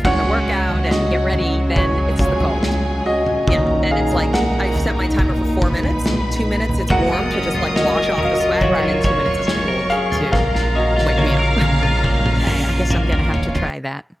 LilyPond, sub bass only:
\new Staff \with { instrumentName = "Sub bass" } { \clef bass \time 4/4 \key cis \mixolydian \tempo 4 = 70 cis,2~ cis,8 cis,4 r8 | b,,2~ b,,8 b,,4. | fis,,2~ fis,,8 fis,,4 r8 | ais,,2~ ais,,8 ais,,4 eis,,8 | }